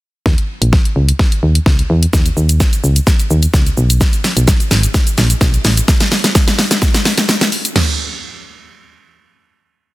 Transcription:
0.26 0.34 D#2 loud
0.26 kick loud
0.26 snare medium
0.38 closed hi-hat medium
0.62 0.78 A#1 medium
0.62 closed hi-hat medium
0.73 kick loud
0.73 snare medium
0.85 closed hi-hat medium
0.96 1.12 C#2 medium
1.09 closed hi-hat medium
1.19 kick loud
1.19 snare medium
1.32 closed hi-hat medium
1.43 1.59 D#2 medium
1.55 closed hi-hat medium
1.66 1.82 C#2 loud
1.66 kick loud
1.66 snare medium
1.79 closed hi-hat soft
1.90 2.06 E2 loud
2.03 closed hi-hat medium
2.13 2.29 D#2 loud
2.13 kick loud
2.13 snare medium
2.13 shaker medium
2.26 closed hi-hat medium
2.26 shaker medium
2.37 2.61 D#2 loud
2.37 shaker soft
2.49 closed hi-hat medium
2.49 shaker medium
2.60 kick loud
2.60 snare medium
2.60 shaker medium
2.73 closed hi-hat medium
2.73 shaker medium
2.84 3.00 C#2 medium
2.84 shaker medium
2.96 closed hi-hat medium
2.96 shaker medium
3.07 kick loud
3.07 snare medium
3.07 shaker medium
3.19 closed hi-hat medium
3.19 shaker medium
3.30 3.46 D#2 medium
3.30 shaker medium
3.43 closed hi-hat medium
3.43 shaker medium
3.54 3.70 C#2 loud
3.54 kick loud
3.54 snare medium
3.54 shaker medium
3.66 closed hi-hat soft
3.66 shaker soft
3.77 4.02 B1 loud
3.77 shaker medium
3.90 closed hi-hat medium
3.90 shaker medium
4.01 kick loud
4.01 snare medium
4.01 shaker medium
4.13 closed hi-hat medium
4.13 shaker medium
4.24 snare medium
4.24 open hi-hat medium
4.24 shaker soft
4.37 4.53 B1 loud
4.37 closed hi-hat medium
4.37 shaker medium
4.48 kick loud
4.48 snare medium
4.48 shaker medium
4.60 closed hi-hat medium
4.60 shaker medium
4.71 4.87 G#1 medium
4.71 snare medium
4.71 open hi-hat medium
4.71 shaker medium
4.83 closed hi-hat medium
4.83 shaker medium
4.94 kick loud
4.94 snare medium
4.94 shaker medium
5.07 closed hi-hat medium
5.07 shaker medium
5.18 5.34 A#1 loud
5.18 snare medium
5.18 open hi-hat medium
5.18 shaker medium
5.30 closed hi-hat medium
5.30 shaker medium
5.41 5.57 B1 loud
5.41 kick loud
5.41 snare loud
5.41 shaker medium
5.54 closed hi-hat medium
5.54 shaker soft
5.65 5.81 A1 loud
5.65 snare loud
5.65 open hi-hat medium
5.65 shaker medium
5.77 closed hi-hat medium
5.77 shaker medium
5.88 kick loud
5.88 snare loud
5.88 shaker medium
6.00 snare loud
6.00 closed hi-hat medium
6.00 shaker medium
6.12 snare loud
6.12 open hi-hat medium
6.12 shaker medium
6.24 snare loud
6.24 closed hi-hat medium
6.24 shaker medium
6.35 kick loud
6.35 snare loud
6.35 shaker medium
6.48 snare loud
6.48 closed hi-hat medium
6.48 shaker medium
6.59 snare loud
6.59 open hi-hat medium
6.59 shaker medium
6.71 snare loud
6.71 closed hi-hat medium
6.71 shaker medium
6.82 kick loud
6.82 snare loud
6.82 shaker medium
6.94 snare loud
6.94 closed hi-hat medium
6.94 shaker medium
7.05 snare loud
7.05 open hi-hat medium
7.05 shaker medium
7.18 snare loud
7.18 closed hi-hat medium
7.18 shaker medium
7.29 snare loud
7.29 shaker medium
7.41 snare loud
7.41 closed hi-hat medium
7.41 shaker medium
7.52 open hi-hat medium
7.52 shaker medium
7.65 closed hi-hat medium
7.65 shaker medium
7.76 snare loud
7.76 floor tom loud
7.76 crash medium

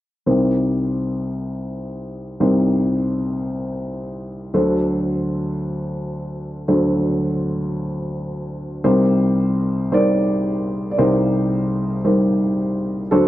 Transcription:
0.26 2.37 C2 soft
0.26 2.37 C3 soft
0.26 2.37 G3 soft
0.26 2.37 D#4 soft
0.26 2.37 A#4 soft
0.26 2.37 C5 soft
2.40 4.50 C2 soft
2.40 4.50 C3 soft
2.40 4.50 G3 soft
2.40 4.50 D#4 soft
2.40 4.50 A#4 soft
2.40 4.50 C5 soft
4.54 6.64 D2 soft
4.54 6.64 D3 soft
4.54 6.64 F#3 soft
4.54 6.64 D4 soft
4.54 6.64 A4 soft
4.54 6.64 C5 soft
6.68 8.81 D2 soft
6.68 8.81 D3 soft
6.68 8.81 F#3 soft
6.68 8.81 D4 soft
6.68 8.81 A4 soft
6.68 8.81 C5 soft
8.84 10.95 C2 soft
8.84 10.95 C3 soft
8.84 9.81 G3 medium
8.84 8.86 D#4 soft
8.84 9.90 D#4 soft
8.84 9.81 A#4 soft
8.84 9.81 C5 medium
9.92 10.88 G3 soft
9.92 10.88 D#4 soft
9.92 10.88 A#4 soft
9.92 10.88 C5 medium
9.92 10.90 D5 medium
10.91 10.99 D5 soft
10.98 13.08 C2 soft
10.98 13.08 C3 soft
10.98 11.94 G3 medium
10.98 11.95 D#4 medium
10.98 11.95 A#4 medium
10.98 11.95 C5 medium
12.05 13.01 G3 soft
12.05 13.01 D#4 soft
12.05 13.01 A#4 soft
12.05 13.01 C5 medium
13.11 13.27 D2 soft
13.11 13.27 D3 soft
13.11 13.27 F#3 medium
13.11 13.27 D4 medium
13.11 13.27 F#4 soft
13.11 13.27 A4 medium
13.11 13.27 C5 medium

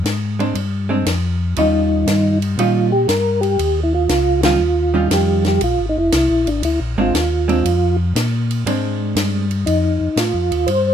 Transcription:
0.04 0.54 G#2 medium
0.04 snare medium
0.04 hi-hat pedal soft
0.04 ride medium
0.39 0.54 G#3 medium
0.39 0.54 C4 medium
0.39 0.55 D4 medium
0.39 ride soft
0.55 1.04 G2 medium
0.55 ride medium
0.89 1.04 G#3 medium
0.89 1.05 C4 medium
0.89 1.05 D4 medium
1.06 1.55 F2 medium
1.06 snare medium
1.06 hi-hat pedal soft
1.06 ride medium
1.56 2.06 D#2 medium
1.56 2.35 D#3 medium
1.56 2.35 G3 medium
1.56 2.35 C#4 medium
1.56 2.38 D#4 loud
1.56 2.36 F4 medium
1.56 ride medium
2.07 2.56 G2 medium
2.07 snare medium
2.07 hi-hat pedal medium
2.07 ride medium
2.42 ride soft
2.58 3.07 A#2 medium
2.58 2.89 D#3 soft
2.58 2.89 G3 medium
2.58 2.90 C#4 medium
2.58 2.91 F4 medium
2.58 2.90 F4 medium
2.58 ride medium
2.92 3.07 G4 medium
3.08 3.57 G2 medium
3.08 3.40 A#4 medium
3.08 snare medium
3.08 hi-hat pedal medium
3.08 ride medium
3.41 3.80 G4 loud
3.41 ride soft
3.59 4.08 D#2 medium
3.59 ride medium
3.83 3.93 E4 medium
3.94 4.41 F4 loud
4.09 4.59 C#2 medium
4.09 snare medium
4.09 hi-hat pedal soft
4.09 ride medium
4.43 4.59 D#3 medium
4.43 4.59 G3 medium
4.43 4.59 C#4 medium
4.43 4.59 F4 medium
4.43 5.08 F4 medium
4.43 snare medium
4.43 ride medium
4.59 5.09 D#2 medium
4.94 5.58 D#3 medium
4.94 5.58 G3 medium
4.94 5.58 C#4 medium
4.94 5.59 F4 medium
5.10 5.60 F2 medium
5.10 5.44 G4 medium
5.10 snare medium
5.10 hi-hat pedal medium
5.10 ride medium
5.45 5.62 G4 medium
5.45 snare medium
5.45 ride soft
5.61 5.78 A#1 medium
5.61 5.86 F4 loud
5.61 ride medium
5.79 5.95 G#1 medium
5.89 5.97 D#4 medium
5.96 6.11 F1 medium
5.96 6.49 E4 medium
6.12 6.29 C2 medium
6.12 snare medium
6.12 hi-hat pedal soft
6.12 ride medium
6.30 6.46 A#1 medium
6.47 6.62 G#1 medium
6.47 6.62 D4 medium
6.47 ride soft
6.63 6.79 D2 medium
6.63 6.80 E4 medium
6.63 ride medium
6.80 6.97 A#1 medium
6.96 7.12 G#1 medium
6.96 7.12 G#3 medium
6.96 7.12 C4 medium
6.96 7.13 D4 medium
7.01 7.96 F4 medium
7.14 7.63 D#2 medium
7.14 snare medium
7.14 hi-hat pedal medium
7.14 ride medium
7.48 7.63 G#3 medium
7.48 7.63 C4 medium
7.48 7.63 D4 medium
7.48 ride soft
7.65 8.14 F2 medium
7.65 ride medium
8.16 8.64 A#2 medium
8.16 snare medium
8.16 hi-hat pedal medium
8.16 ride medium
8.51 ride soft
8.66 9.15 G#2 medium
8.66 9.44 G#3 medium
8.66 9.45 C4 medium
8.66 9.45 D4 medium
8.66 ride medium
9.15 9.65 G2 medium
9.15 snare medium
9.15 hi-hat pedal medium
9.15 ride medium
9.51 ride soft
9.66 9.99 F2 medium
9.66 10.19 D#4 medium
9.66 ride medium
10.01 10.09 F2 soft
10.16 10.33 A2 medium
10.16 10.70 F4 medium
10.16 snare medium
10.16 hi-hat pedal medium
10.16 ride medium
10.34 10.51 F2 medium
10.51 10.67 D#2 medium
10.51 ride soft
10.66 10.93 G2 medium
10.66 10.93 C5 loud
10.66 ride medium

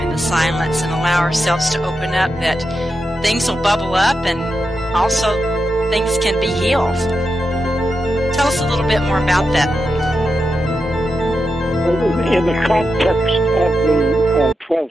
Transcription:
0.12 2.19 D#1 medium
0.12 2.19 D#2 medium
0.25 0.37 A3 medium
0.38 0.50 C5 medium
0.51 0.63 F#5 medium
0.65 0.76 A4 medium
0.78 0.89 A5 medium
0.91 1.02 F#5 medium
1.04 1.16 C5 medium
1.17 1.29 D#3 medium
1.30 1.42 A3 medium
1.43 1.55 C5 medium
1.56 1.68 F#5 medium
1.69 1.81 A4 medium
1.83 1.95 A5 medium
1.96 2.08 F#5 medium
2.09 2.21 C5 medium
2.23 4.33 E1 medium
2.23 4.33 E2 medium
2.36 2.48 B3 medium
2.50 2.62 B4 medium
2.63 2.75 E5 medium
2.77 2.89 B4 medium
2.90 3.02 G#5 medium
3.03 3.15 E5 medium
3.16 3.29 B4 medium
3.30 3.42 B2 medium
3.43 3.55 B3 medium
3.57 3.69 B4 medium
3.70 3.82 E5 medium
3.83 3.95 B4 medium
3.96 4.09 G#5 medium
4.10 4.22 E5 medium
4.23 4.35 B4 soft
4.37 6.43 A1 medium
4.37 6.43 A2 medium
4.37 4.49 E5 medium
4.51 4.62 C5 medium
4.64 4.75 A4 medium
4.77 4.88 E5 medium
4.90 5.02 A3 medium
4.90 5.02 A5 medium
5.03 5.14 C5 medium
5.16 5.28 A5 medium
5.29 5.41 C5 medium
5.43 5.54 E3 medium
5.43 5.54 E5 medium
5.55 5.67 C5 medium
5.68 5.80 A4 medium
5.81 5.93 E5 medium
5.95 6.07 A3 medium
5.95 6.07 A5 medium
6.07 6.19 C5 medium
6.21 6.33 A5 medium
6.33 6.45 C5 medium
6.47 8.52 F1 medium
6.47 8.52 F2 medium
6.47 6.59 F5 medium
6.60 6.72 C5 medium
6.73 6.85 A4 medium
6.86 6.98 F5 medium
6.99 7.11 A3 medium
6.99 7.11 A5 medium
7.12 7.24 C5 medium
7.26 7.37 A5 medium
7.39 7.51 C5 medium
7.52 7.64 C3 medium
7.52 7.64 F5 medium
7.65 7.76 C5 medium
7.78 7.90 A4 medium
7.91 8.03 F5 medium
8.04 8.16 A3 medium
8.04 8.16 A5 medium
8.17 8.29 C5 medium
8.30 8.42 A5 medium
8.44 8.55 C5 medium
8.57 9.57 D1 loud
8.57 9.57 D2 medium
8.57 8.68 F5 medium
8.70 8.81 B4 medium
8.83 8.94 A4 medium
8.96 9.07 F5 medium
9.09 9.20 B3 medium
9.09 9.20 A5 loud
9.22 9.33 B4 medium
9.35 9.46 A5 medium
9.48 9.58 B4 medium
9.60 10.63 D#1 loud
9.60 10.63 D#2 loud
9.60 9.72 F#5 medium
9.74 9.85 C5 medium
9.86 9.98 A4 medium
10.00 10.11 F#5 medium
10.13 10.25 A3 medium
10.13 10.24 A5 loud
10.26 10.38 C5 medium
10.39 10.51 A5 medium
10.53 10.64 C5 medium
10.66 11.70 E1 medium
10.66 11.70 E2 medium
10.66 10.78 E5 medium
10.80 10.92 C5 medium
10.93 11.05 A4 medium
11.06 11.18 E5 medium
11.20 11.32 A3 medium
11.20 11.32 A5 medium
11.33 11.45 C5 medium
11.47 11.59 A5 medium
11.60 11.71 C5 medium
11.73 12.77 E1 medium
11.73 12.77 E2 medium
11.73 11.85 E5 medium
11.87 11.99 B4 medium
12.00 12.12 G#4 medium
12.13 12.25 E5 medium
12.26 12.38 B3 medium
12.26 12.38 G#5 medium
12.40 12.52 B4 medium
12.54 12.66 G#5 medium
12.67 12.78 B4 medium
12.80 14.53 A1 medium
12.80 14.53 A2 medium
12.80 12.92 E5 medium
12.94 13.06 C5 medium
13.07 13.19 A4 medium
13.20 13.32 E5 medium
13.34 13.45 A3 medium
13.34 13.45 A5 medium
13.47 13.58 C5 medium
13.61 13.72 A5 medium
13.73 13.85 C5 medium
13.86 13.98 E3 medium
13.86 13.98 E5 medium
14.00 14.11 C5 medium
14.13 14.24 A4 medium
14.26 14.38 E5 medium
14.40 14.51 A3 medium
14.40 14.51 A5 medium

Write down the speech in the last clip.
in the silence and allow ourselves to open up, that things will bubble up and also things can be healed. Tell us a little bit more about that. Well, in the context of the 12